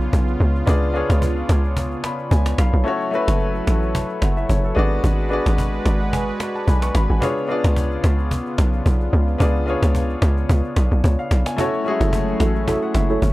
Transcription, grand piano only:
0.00 0.66 B3 medium
0.00 0.67 D4 medium
0.00 0.68 F4 medium
0.00 0.69 G#4 medium
0.00 0.97 C#5 loud
0.66 0.89 B3 medium
0.66 0.89 D4 medium
0.66 0.90 F4 medium
0.66 0.90 G#4 medium
0.66 0.91 D5 loud
0.93 1.82 B3 medium
0.93 1.82 D4 medium
0.93 1.83 F4 medium
0.93 1.83 G#4 medium
0.93 1.84 C#5 loud
2.04 2.29 B5 medium
2.31 2.57 G#5 medium
2.59 2.84 F5 medium
2.84 3.07 A3 medium
2.84 3.08 C#4 medium
2.84 3.08 E4 medium
2.84 3.09 F#4 medium
2.84 3.09 C#5 loud
3.11 4.00 A3 medium
3.11 4.00 C#4 medium
3.11 4.01 E4 medium
3.11 4.01 F#4 medium
3.11 3.96 B4 loud
4.22 4.36 F#5 medium
4.37 4.49 E5 medium
4.49 4.64 C#5 medium
4.64 4.90 A4 medium
4.75 5.20 B3 loud
4.75 5.21 D4 medium
4.75 5.21 F#4 medium
4.75 5.22 G#4 medium
4.75 5.22 D5 loud
5.29 6.18 B3 medium
5.29 6.19 D4 medium
5.29 6.19 F#4 medium
5.29 6.20 G#4 medium
5.29 5.84 D5 loud
5.86 6.00 D5 medium
6.01 6.12 F#5 medium
6.13 6.52 G#5 medium
6.55 6.67 A5 medium
6.68 6.82 G#5 medium
6.68 6.93 B5 medium
6.83 6.94 C#6 medium
6.95 7.09 B5 medium
7.10 7.36 G#5 medium
7.20 7.43 B3 medium
7.20 7.44 D4 medium
7.20 7.45 F4 medium
7.20 7.45 G#4 medium
7.24 7.45 C#5 loud
7.47 8.36 B3 medium
7.47 8.37 D4 medium
7.47 8.37 F4 medium
7.47 8.38 G#4 medium
7.47 8.38 D5 loud
9.38 9.62 B3 medium
9.38 9.62 D4 medium
9.38 9.63 F4 medium
9.38 9.63 G#4 medium
9.38 9.64 D5 loud
9.66 10.54 B3 medium
9.66 10.55 D4 medium
9.66 10.55 F4 medium
9.66 10.56 G#4 medium
9.66 10.56 C#5 loud
11.04 11.18 C#5 medium
11.19 11.45 F5 medium
11.46 11.72 G#5 medium
11.57 11.80 A3 medium
11.57 11.80 C#4 medium
11.57 11.81 E4 medium
11.57 11.81 F#4 medium
11.57 11.82 C#5 loud
11.84 11.92 G#3 medium
11.84 12.73 C#4 medium
11.84 12.74 E4 medium
11.84 12.74 F#4 medium
11.84 12.69 G#4 loud
11.90 12.76 A3 medium
12.68 12.82 E5 medium
12.83 12.94 F#5 medium
12.95 13.09 E5 medium
13.10 13.32 C#5 medium

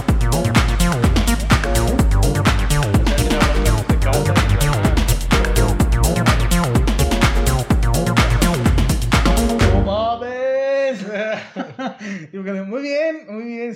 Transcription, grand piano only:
0.32 0.45 A#3 medium
0.32 0.45 F4 medium
0.32 0.45 G#4 medium
0.32 0.45 C#5 loud
1.64 1.73 A#3 medium
1.64 1.73 F4 medium
1.64 1.73 G#4 medium
1.64 1.73 C#5 loud
1.75 1.95 A#3 medium
1.75 1.95 F4 medium
1.75 1.95 G#4 medium
1.75 1.95 C#5 medium
2.23 2.35 G3 medium
2.23 2.35 D4 medium
2.23 2.35 F4 medium
2.23 2.35 A#4 medium
3.18 3.38 G3 medium
3.18 3.38 D4 medium
3.18 3.38 F4 medium
3.18 3.38 A#4 loud
3.54 3.66 G3 medium
3.54 3.66 D4 medium
3.54 3.66 F4 medium
3.54 3.66 A#4 medium
4.13 4.26 G3 medium
4.13 4.26 D4 medium
4.13 4.26 F4 medium
4.13 4.26 A#4 loud
5.32 5.45 G3 medium
5.32 5.45 D4 medium
5.32 5.45 F4 medium
5.32 5.45 A#4 loud
5.56 5.69 G3 loud
5.56 5.69 D4 medium
5.56 5.69 F4 medium
5.56 5.69 A#4 loud
6.04 6.16 A#3 medium
6.04 6.16 F4 medium
6.04 6.16 G#4 medium
6.04 6.16 C#5 medium
6.99 7.19 A#3 medium
6.99 7.19 F4 medium
6.99 7.19 G#4 medium
6.99 7.19 C#5 loud
7.35 7.47 A#3 medium
7.35 7.47 F4 medium
7.35 7.47 G#4 medium
7.35 7.47 C#5 medium
7.94 8.07 A#3 medium
7.94 8.07 F4 medium
7.94 8.07 G#4 medium
7.94 8.07 C#5 loud
9.26 9.35 A#3 medium
9.26 9.35 F4 medium
9.26 9.35 G#4 medium
9.26 9.35 C#5 loud
9.37 9.57 A#3 medium
9.37 9.57 F4 medium
9.37 9.57 G#4 medium
9.61 9.79 G3 medium
9.61 9.79 D4 medium
9.61 9.79 F4 medium
9.61 9.79 A#4 loud

